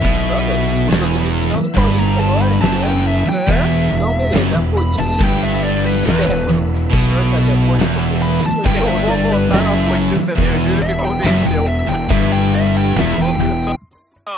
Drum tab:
CC |x---x---x---x---|x---x---x---x---|x---x---x---x---|x---x---x---x---|
SD |----o-------o---|----o-------o--o|----o-------o--o|----o-------o---|
BD |o-------o-------|o-------o-------|o-------o-------|o-------o-------|